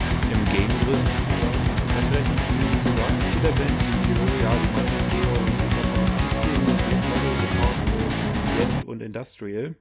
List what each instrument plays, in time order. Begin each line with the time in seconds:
Already playing: string section E3 B3 F#4
0.10 fingered electric bass E1, distorted electric guitar E2 B2, kick
0.23 fingered electric bass E1, distorted electric guitar E2 B2, kick
0.34 fingered electric bass E1, distorted electric guitar E2 B2, kick
0.46 fingered electric bass F#1, distorted electric guitar F#2 C#3, kick, crash
0.58 fingered electric bass E1, distorted electric guitar E2 B2, kick
0.70 fingered electric bass A1, distorted electric guitar A2 E3, kick
0.82 fingered electric bass E1, distorted electric guitar E2 B2, kick
0.93 fingered electric bass E1, distorted electric guitar E2 B2, snare, crash
1.06 fingered electric bass E1, distorted electric guitar E2 B2, kick
1.18 fingered electric bass E1, distorted electric guitar E2 B2, kick
1.30 fingered electric bass F#1, distorted electric guitar F#2 C#3, kick
1.42 fingered electric bass E1, distorted electric guitar E2 B2, kick, crash
1.54 fingered electric bass E1, distorted electric guitar E2 B2, kick
1.66 fingered electric bass E1, distorted electric guitar E2 B2, kick
1.77 fingered electric bass E1, distorted electric guitar E2 B2, kick
1.88 fingered electric bass E1, distorted electric guitar E2 B2, kick, crash
2.02 fingered electric bass E1, distorted electric guitar E2 B2, kick
2.14 fingered electric bass E1, distorted electric guitar E2 B2, kick
2.26 fingered electric bass E1, distorted electric guitar E2 B2, kick
2.37 fingered electric bass F#1, distorted electric guitar F#2 C#3, kick, crash
2.49 fingered electric bass E1, distorted electric guitar E2 B2, kick
2.61 fingered electric bass A1, distorted electric guitar A2 E3, kick
2.73 fingered electric bass E1, distorted electric guitar E2 B2, kick
2.84 fingered electric bass E1, distorted electric guitar E2 B2, snare, crash
2.97 fingered electric bass E1, distorted electric guitar E2 B2, kick
3.09 fingered electric bass E1, distorted electric guitar E2 B2, kick
3.20 fingered electric bass F#1, distorted electric guitar F#2 C#3, kick
3.33 fingered electric bass E1, distorted electric guitar E2 B2, kick, crash
3.45 fingered electric bass E1, distorted electric guitar E2 B2, kick
3.57 fingered electric bass E1, distorted electric guitar E2 B2, kick
3.68 fingered electric bass E1, distorted electric guitar E2 B2, kick
3.80 fingered electric bass B1, distorted electric guitar B2 F#3, string section C#5, kick, crash
3.92 fingered electric bass B1, distorted electric guitar B2 F#3, kick
4.04 fingered electric bass B1, distorted electric guitar B2 F#3, kick
4.16 fingered electric bass B1, distorted electric guitar B2 F#3, kick
4.28 fingered electric bass C#2, distorted electric guitar C#3 G#3, kick, crash
4.40 fingered electric bass B1, distorted electric guitar B2 F#3, kick
4.52 fingered electric bass E2, distorted electric guitar E3 B3, kick
4.63 fingered electric bass B1, distorted electric guitar B2 F#3, kick
4.74 fingered electric bass B1, distorted electric guitar B2 F#3, snare, crash
4.88 fingered electric bass B1, distorted electric guitar B2 F#3, kick
4.98 fingered electric bass B1, distorted electric guitar B2 F#3, kick
5.10 fingered electric bass C#2, distorted electric guitar C#3 G#3, kick
5.23 fingered electric bass B1, distorted electric guitar B2 F#3, kick, crash
5.35 fingered electric bass B1, distorted electric guitar B2 F#3, kick
5.47 fingered electric bass B1, distorted electric guitar B2 F#3, kick
5.59 fingered electric bass B1, distorted electric guitar B2 F#3, kick
5.71 fingered electric bass B1, distorted electric guitar B2 F#3, kick, crash
5.83 fingered electric bass B1, distorted electric guitar B2 F#3, kick
5.95 fingered electric bass B1, distorted electric guitar B2 F#3, kick
6.07 fingered electric bass B1, distorted electric guitar B2 F#3, kick
6.19 fingered electric bass C#2, distorted electric guitar C#3 G#3, kick, crash
6.30 fingered electric bass B1, distorted electric guitar B2 F#3, kick
6.43 fingered electric bass E2, distorted electric guitar E3 B3, kick
6.55 fingered electric bass B1, distorted electric guitar B2 F#3, kick
6.66 fingered electric bass B1, distorted electric guitar B2 F#3, snare, crash
6.77 fingered electric bass B1, distorted electric guitar B2 F#3, kick
6.90 fingered electric bass B1, distorted electric guitar B2 F#3, kick
7.02 fingered electric bass C#2, distorted electric guitar C#3 G#3
7.14 fingered electric bass C#2, distorted electric guitar C#3 G#3 C#4, snare
7.38 fingered electric bass F#2, distorted electric guitar F#3 C#4, mid tom
7.50 fingered electric bass F#2, distorted electric guitar F#3 C#4, floor tom
7.63 fingered electric bass C#1, distorted electric guitar C#2 G#2, string section C#3 G#3 D#4, kick, china
7.74 fingered electric bass C#1, distorted electric guitar C#2 G#2
7.87 fingered electric bass C#1, distorted electric guitar C#2 G#2, kick
7.97 fingered electric bass C#1, distorted electric guitar C#2 G#2
8.10 fingered electric bass A1, distorted electric guitar A2 E3, china
8.22 fingered electric bass C#1, distorted electric guitar C#2 G#2
8.34 fingered electric bass C#1, distorted electric guitar C#2 G#2
8.46 fingered electric bass F#1, distorted electric guitar F#2 C#3
8.57 fingered electric bass C#1, distorted electric guitar C#2 G#2, snare, china
8.70 fingered electric bass C#1, distorted electric guitar C#2 G#2